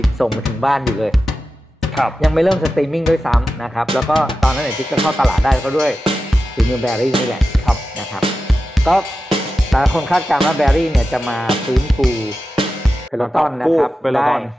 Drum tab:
CC |----------------|----------------|x-x-x-x-x-x-x-x-|x-x-x-x-x-x-x-x-|
SD |----------------|------------o---|----oo------o---|----o-------o---|
T2 |--o-----------o-|--o-----------oo|----------------|----------------|
FT |o--o--o--o---o--|o--o--o--o---o--|----------------|----------------|
BD |o-------o-------|o-------o-------|o-----ooo-----o-|o-----ooo-----o-|

CC |x-x-x-x-x-x-x-x-|x-x-x-x-x-x-x-x-|
SD |----oo------o---|----oo------o---|
T2 |----------------|----------------|
FT |----------------|----------------|
BD |o-----ooo-----o-|o-----ooo-----o-|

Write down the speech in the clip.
ส่งมาถึงบ้านอยู่เลย ครับ ยังไม่เริ่มสตรีมมิ่งด้วยซ้ำนะครับ แล้วก็ตอนนั้น Netflix ก็เข้าตลาดได้ก็ด้วย ฝีมือแบร์รี่นี่แหละครับนะครับก็หลายคนคาดการณ์ว่าแบร์รี่เนี่ยจะมาฟื้นฟู Peloton นะครับกู้ Peloton